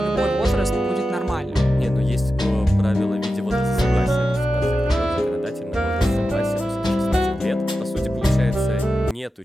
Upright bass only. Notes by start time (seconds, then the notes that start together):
Already playing: D2
0.44 G1
1.28 G1
1.55 C2
1.83 C2
2.67 G2
3.50 C2
3.78 B1
4.06 B1
4.89 E2
5.73 E2
6.01 A1
6.29 A1
7.13 E2
7.96 A1
8.24 C2
8.51 C2